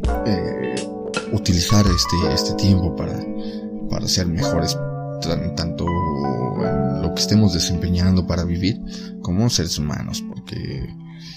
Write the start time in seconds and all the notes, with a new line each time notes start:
0.03 G3 D4 A4 B4, kick, closed hi-hat
0.07 C#5 F5
0.15 F#5
0.77 closed hi-hat
1.14 cross-stick, closed hi-hat
1.70 C#6
1.87 D6, kick, closed hi-hat
2.05 B5
2.21 G#3 D#4 A#4 C5
2.26 F#5
4.39 C#3 C#4 B4
4.43 D5 F5
5.87 B5
6.24 F#5
6.56 F#3 C#4
6.61 A4 E5
6.66 F#5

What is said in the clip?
eh, utilizar este, este tiempo para, para ser mejores tanto en lo que estemos desempeñando para vivir como seres humanos, porque